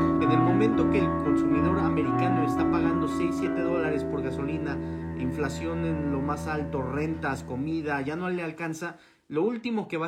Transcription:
Already playing: E2 C#4 E4 F#4
0.20 B2 F#4
0.46 C#4
0.72 E2 E4
0.98 C#4
1.25 E4
1.50 E2 C#4
1.77 E4
2.02 B2 F#4
2.30 C#4
2.56 E2 E4
2.84 C#4
3.10 E4
3.37 E2 E4
3.41 G4 B4
3.49 E5

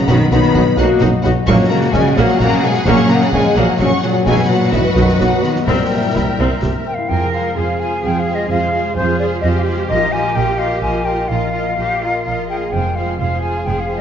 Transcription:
Already playing: F#3 B3 F#4 D#5 F#5 D#6
0.08 B1 B2 D#3 B3 D#4 F#4 B4 F#5 B5, concert bass drum, snare
0.21 B3
0.31 B1 D#3 F#3 B3 D#4 F#4 B4 F#5 B5, snare
0.43 F#4, snare
0.55 B1 D#4 F#4 B4 D#5 F#5, concert bass drum
0.66 F#4
0.77 B1 A#3 D#4 F#4 B4 F#5 F#6, snare
0.90 D#6
1.00 B1 D#4 F#4 B4 F#5, concert bass drum, snare
1.13 F#4
1.23 B1 D#4 F#4 B4 D#5 F#5, snare
1.36 F#4
1.46 A#1 A#2 F#3 A#3 C#4 F#4 G#4 F#5 C#6, concert bass drum, snare, crash
1.59 F#3
1.69 C#3 G#3 A#3 A#5
1.82 F#4
1.92 A#1 C#3 G#3 C#4 C#5 G#5, concert bass drum, snare
2.05 G#4
2.16 A#1 A#2 F#3 A#3 F#5, snare
2.28 C#6, snare
2.39 A#1 C#3 A#3 F#4 F#5 A#5, concert bass drum, snare
2.52 G#4
2.63 B2 G#3 C#5 G#5, snare
2.74 F#4, snare
2.85 A#1 A#2 F#3 A#3 C#4 C#6, concert bass drum, snare
2.98 F#3
3.09 C#3 G#3 A#3 A#5, snare
3.21 F#4, snare
3.32 A#1 C#3 G#3 C#4 C#5 G#5, concert bass drum
3.45 G#4
3.56 A#1 A#2 F#3 A#3 F#5, snare
3.68 C#6
3.79 A#1 F#3 C#4 F#4 F#5 C#6, concert bass drum, snare
3.91 G#4
4.01 A#2 F#3 C#5 F#5, snare
4.15 F#4
4.25 B1 B2 F#3 G#3 F#4 B4 F#5 G#5, concert bass drum, snare
4.38 F#3
4.48 A#2 F#3 B3 F#5
4.62 F#4
4.72 B1 G#2 E3 B3 D#5 E5, concert bass drum, snare
4.85 B4
4.95 B1 F#2 D#3 F#3 D#5 F#5, snare
5.09 D#6, snare
5.19 B1 B2 F#3 D#4 F#5, concert bass drum, snare
5.32 B4
5.42 D#3 B3 D#5 B5, snare
5.55 F#4, snare
5.67 C2 A#2 C3 G3 C4 A#4 E5 G5, concert bass drum, snare
5.80 G3
5.91 A#3
6.03 E4
6.14 C2 E4 C5, concert bass drum, snare
6.27 A#4
6.38 C2 C4 E5
6.51 C6
6.62 C2 G4 E5, concert bass drum, snare
6.75 A#4
6.86 C5 G5
6.94 E4 F5
7.09 F2 G#3 F4 G#4 A#4 C5 G5
7.24 C3
7.32 F4 G#4 C5 F5
7.41 G#3
7.56 F2 F4 G#4 C5 F5
7.72 C5
7.79 F4 G#4 C5 G#5
8.03 F2 F4 G#4 C5 G5
8.19 F4 F5
8.27 F4 G#4 C5
8.35 G#3 D#5
8.48 F2 G#3 F4 G#4 C5 F5
8.66 C3
8.73 F4 G#4 C5
8.81 G#3
8.96 F2 F4 G#4 C5
9.11 C5
9.19 F4 G#4 C5 D5
9.41 F2 F4 G4 G#4 C5 D#5
9.58 F4 F5
9.66 F4 G#4 C5
9.74 G#3
9.89 A#1 A#2 A#3 D#4 F4 A#4 D#5
10.06 F3
10.12 F4 A#4 D#5 G#5
10.22 A#3
10.36 A#1 F4 A#4 D#5 G5
10.52 D#5
10.59 F4 A#4 D#5 F5
10.67 A#4
10.82 A#1 F4 A#4 D#5 G#5
10.99 F4
11.05 F4 A#4 D#5 G5
11.14 A#3
11.28 A#1 A#2 A#3 D#4 F4 A#4 D#5 F5
11.47 F3
11.53 F4 A#4 D#5
11.62 A#3
11.77 A#1 F4 G4 A#4 D#5
11.94 D#5
12.01 F4 A#4 D#5
12.09 A#4
12.25 A#1 F4 A#4 D#5
12.42 F4
12.49 F4 G#4 A#4 D#5 G5
12.57 A#3 F5
12.72 F1 F2 G#3 C4 F4 G#4 C5 G5
12.89 C3
12.96 F4 G#4 C5 F5
13.05 G#3
13.19 F1 F4 G#4 C5 F5
13.36 C5
13.42 F4 G#4 C5 G#5
13.51 G#4
13.66 F1 F4 G#4 C5 G5
13.80 F4 F5
13.89 F4 G#4 C5
13.97 G#3 D#5

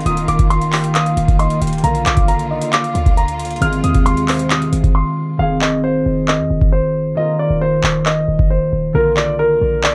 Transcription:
Already playing: D#3 C4 F4 G#4
0.01 D#3, closed hi-hat
0.05 D#1 A#3 F4 A#4 D#6, closed hi-hat
0.17 closed hi-hat
0.28 D#1 D6, closed hi-hat
0.39 kick, closed hi-hat
0.50 C6, closed hi-hat
0.61 closed hi-hat
0.73 G5, clap, open hi-hat
0.84 closed hi-hat
0.94 F5 D#6, clap, closed hi-hat
1.06 closed hi-hat
1.17 D#1, closed hi-hat
1.28 kick, closed hi-hat
1.39 D#5 C6, closed hi-hat
1.50 closed hi-hat
1.61 D#1 G5, closed hi-hat
1.67 closed hi-hat
1.73 closed hi-hat
1.78 D3, closed hi-hat
1.83 A#1 D3 A#3 F4 A#4 F5 A#5, closed hi-hat
1.95 closed hi-hat
2.06 A#1 D6, clap, closed hi-hat
2.17 kick, closed hi-hat
2.28 A#5, closed hi-hat
2.39 closed hi-hat
2.50 D#5
2.62 closed hi-hat
2.73 F5 D6, clap, closed hi-hat
2.84 closed hi-hat
2.95 D2, closed hi-hat
3.06 kick, closed hi-hat
3.17 A#5, closed hi-hat
3.28 closed hi-hat
3.39 closed hi-hat
3.45 closed hi-hat
3.51 closed hi-hat
3.56 D#3, closed hi-hat
3.61 G#1 C3 G#3 C4 F4 G#4 F6, closed hi-hat
3.73 closed hi-hat
3.84 D#2 D#6, closed hi-hat
3.94 kick, closed hi-hat
4.06 C6, closed hi-hat
4.17 closed hi-hat
4.28 C5, clap, open hi-hat
4.39 closed hi-hat
4.50 D#6, clap, closed hi-hat
4.62 closed hi-hat
4.73 G#1, closed hi-hat
4.84 kick, closed hi-hat
4.95 C6
5.37 F1 D#3 C4 F4 G#4 F5
5.61 D#5, clap
5.84 C5
6.06 F1
6.28 D#5, clap
6.39 F2
6.50 F1
6.62 kick
6.72 C5
7.15 D#3 A#3 F4 A#4 D#5
7.39 D5
7.50 D#1
7.61 C5
7.84 D#1, clap
8.06 D#5, clap
8.28 D#1
8.39 kick
8.50 C5
8.72 D#1
8.93 A#1 D3 A#3 F4 A#4
9.17 D5, clap
9.39 A#4
9.61 A#1
9.84 D5, clap

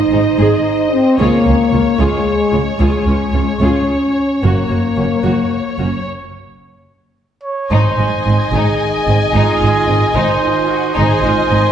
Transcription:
Already playing: D#4 C5 D#5
0.11 G#1 G#2 D#4 G#4
0.38 G#1 G#2 G#4
0.91 C4
1.18 C#2 A#3 F4 G#4 C#5
1.45 C#2 C#4 F4
1.71 C#2 F4
1.99 C#2 G#3 F4 G#4
2.52 C#2 F4
2.79 C#2 G#3 F4 G#4
3.06 C#2 C#4 F4
3.34 C#2 F4
3.60 C#2 C#4 F4 G#4
4.42 F#1 F#2 A#3 F#4
4.70 F#1 F#2 A#3 F#4
4.96 F#1 F#2 C#4 F#4
5.23 F#1 F#2 F#4
5.79 F#1 F#2 C#4 F#4
7.43 C#5
7.70 G#1 G#2 D#3 D#4 C5 D#5 G#5
7.98 G#1 G#2 G#3
8.26 G#1 G#2 C4
8.52 G#1 G#2 D#4 G#4
9.07 G#1 G#2 C4
9.33 G#1 G#2 D#4 F4 G#4
9.62 G#1 G#2 G#3
9.88 G#1 G#2 C4
10.15 G#1 G#2 D#4 C5
10.42 F4
10.69 F#4
10.95 G#1 G#2 D#3 D#4 G#4 C5 D#5 G#5
11.22 G#1 G#2 G#3 F4
11.50 G#1 G#2 C4 D#4

